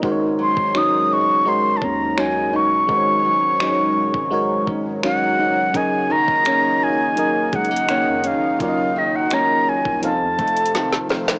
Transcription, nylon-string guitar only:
X:1
M:4/4
L:1/16
Q:1/4=84
K:Abmix
V:1 name="Nylon-string guitar"
A,,2 G,2 [G,DE]6 D2 [G,DE]2 E2 | A,,2 G,2 [G,DE]6 D2 [G,DE]2 E2 | G,,2 E,2 [E,B,D]6 A, B, [E,B,D]2 D2 | G,,2 E,2 [E,B,D]4 F,,2 =A,2 [E,A,C]2 C2 |]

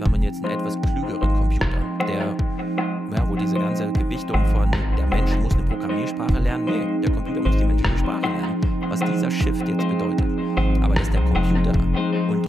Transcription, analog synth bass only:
X:1
M:4/4
L:1/16
Q:"Swing 16ths" 1/4=77
K:Fm
V:1 name="Analog synth bass" clef=bass
F,,, z4 z A,,,2 F,,, z6 z | z6 A,,,3 C,, F,,,2 F,,, z3 | F,,, z4 z A,,,2 F,,, z6 z | z6 A,,,3 C,, F,,,2 F,,, z3 |]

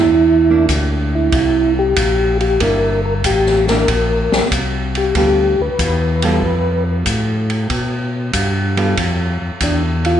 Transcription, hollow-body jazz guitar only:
X:1
M:4/4
L:1/8
Q:"Swing" 1/4=94
K:C
V:1 name="Hollow-body jazz guitar"
z [_B,DE]3 z4 | [_B,DE] z2 [B,DE] z4 | [G,B,FA] z2 [G,B,FA] z4 | z3 [G,B,FA] z4 |]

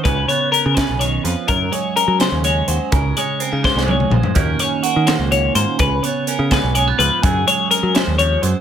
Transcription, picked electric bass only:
X:1
M:6/8
L:1/16
Q:3/8=84
K:Db
V:1 name="Picked electric bass" clef=bass
D,,2 z3 D,2 _C,,3 F,, z | G,,2 z3 G,2 E,,3 E,, z | D,,2 z3 D,2 C,,3 B,,, z | E,,2 z3 E,2 D,,3 A,, z |
D,,2 z3 D,2 _C,,3 D,, z | G,,2 z3 G,2 E,,3 G,, z |]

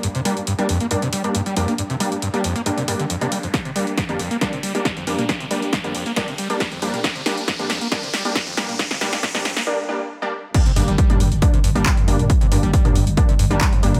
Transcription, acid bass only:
X:1
M:4/4
L:1/16
Q:1/4=137
K:Gm
V:1 name="Acid bass" clef=bass
G,, C, G, z G,, G, F,, B, G,, C, G, z G,, G, F,, B, | G,, C, G, z G,, G, F,, B, G,, C, G,, D, F,, C, G, F,, | G,, C, G, z G,, F,, F,, B, G,, C, G, z G,, F,, F,, B, | G,, C, G, z G,, F,, F,, B, G,, C, G, z G,, F,, F,, B, |
G,, C, G, z G,, F,, F,, B, G,, C, G, z G,, F,, F,, B, | G,, C, G, z G,, F,, F,, B, z8 | G,, C, G,, G, G, F,, G,, z G,, C, G,, G, G, F,, G,, z | G,, C, G,, G, G, F,, G,, z G,, C, G,, G, G, F,, G,, z |]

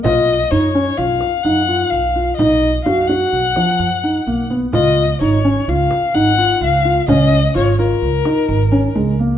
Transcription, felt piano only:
X:1
M:5/4
L:1/8
Q:1/4=128
K:Dbmix
V:1 name="Felt piano"
F2 E D F2 E F2 F | E2 G G2 F,2 E B, C | F2 E D F2 E F2 F | D2 F F2 E2 D A, B, |]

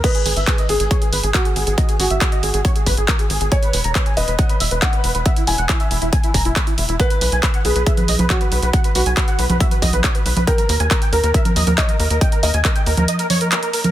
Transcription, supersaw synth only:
X:1
M:4/4
L:1/16
Q:1/4=138
K:G#m
V:1 name="Supersaw synth"
d G G e G d G G c G B G A G G G | d G G e G d G G c G B G A G G G | g B B a B g B B f B e B d B B B | e E E f E e E E g E a E b E E E |
f B B g B f B B e B d B c B B B | f B B g B f B B e B d B c B B B | =g A A ^g A =g A A e A d A c A A A | =g A A ^g A =g A A d A c A A A A A |]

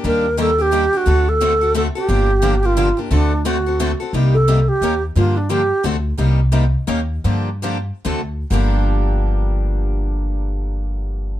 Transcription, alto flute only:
X:1
M:3/4
L:1/8
Q:"Swing" 1/4=176
K:Gm
V:1 name="Alto flute"
B2 A G2 ^F- | ^F A3 A G- | G3 F2 z | D2 ^F3 z |
z A2 G2 z | F D G2 z2 | z6 | z6 |
z6 | z6 |]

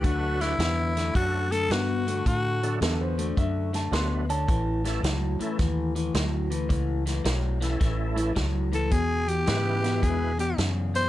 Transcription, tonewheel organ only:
X:1
M:4/4
L:1/8
Q:"Swing" 1/4=108
K:A
V:1 name="Tonewheel organ"
[F,A,DFB]2 z2 [F,A,DFA] z3 | z [F,A,DFA] z4 [F,A,DFB] z | z [E,A,CEA] z [E,A,CEA] z4 | z3 [E,A,CEA]3 z2 |
z2 [E,G,B,EB]3 z3 |]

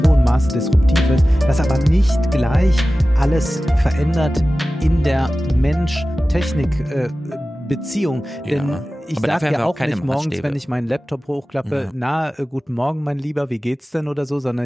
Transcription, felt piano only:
X:1
M:4/4
L:1/8
Q:1/4=132
K:Dm
V:1 name="Felt piano"
e6 d c | z e d c4 B | f6 e d | z f e d c2 z2 |
e6 d c | z e d c4 B | f6 e d | z f e d c2 z2 |]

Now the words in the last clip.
hohen Maße disruptiv ist, das aber nicht gleich alles verändert in der Mensch-Technik-Beziehung. Ja, Denn ich sage ja auch auch nicht morgens, Maßstäbe. wenn ich meinen Laptop hochklappe, Ja. na, äh, guten Morgen, mein Lieber, wie geht's denn oder so, sondern